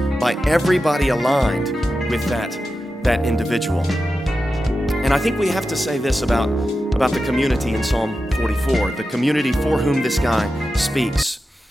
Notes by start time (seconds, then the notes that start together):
Already playing: C#2 D#3 F3 G#3 C#4 D#4 F4 C5
0.11 C#4
0.20 closed hi-hat
0.37 C4
0.44 C2, kick
0.59 closed hi-hat
0.65 C#4, snare
0.93 D#4
1.01 C#2, kick, closed hi-hat
1.20 F4
1.26 C#3, snare
1.40 A#1 A#2 G#3 C4 D4, kick, closed hi-hat
1.45 D4 F4 A#4
1.67 D2
1.74 D#4
1.83 D2, kick, closed hi-hat
2.01 G#4
2.09 snare
2.22 closed hi-hat
2.26 snare
2.65 closed hi-hat
3.03 D#2 C#3 D#3 F3 C#4 D#4 F5, kick, closed hi-hat
3.09 D#3 A#4
3.45 closed hi-hat
3.69 F2
3.84 closed hi-hat
3.89 G4, snare
4.26 A#1 F#4, kick, closed hi-hat
4.53 snare
4.64 G#1 D#3 A3 C4 D#4 F#4, kick, closed hi-hat
4.70 F#4 G#4
4.89 F4, kick
5.07 G#1 G#4, kick, closed hi-hat
5.45 A1, closed hi-hat
5.50 snare
5.88 snare, closed hi-hat
6.10 G#1, kick
6.28 C#2 F3 G#3 C#4 D#4 F4, kick, closed hi-hat
6.33 G4
6.39 G#4
6.68 closed hi-hat
6.92 C2, kick
7.07 closed hi-hat
7.13 A#4, snare
7.33 C5
7.49 C#2, kick, open hi-hat
7.74 C#5, snare
7.88 kick, closed hi-hat
8.17 C2
8.31 C2 D#5, kick, closed hi-hat
8.69 closed hi-hat
8.74 F5, snare
8.96 D#5
9.12 snare, closed hi-hat
9.38 C#5, snare
9.52 C#2 G#3 C#4 D#4 F4, kick, closed hi-hat
9.57 F4 A#4
9.94 C5, closed hi-hat
10.17 D#2 A#4, kick
10.33 closed hi-hat
10.38 snare
10.60 G#4
10.74 C#2, kick, closed hi-hat
10.79 F#4
10.99 F4
11.13 kick, closed hi-hat
11.18 D#5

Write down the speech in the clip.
by everybody aligned with that, that individual. And I think we have to say this about, about the community in Psalm 44, the community for whom this guy speaks.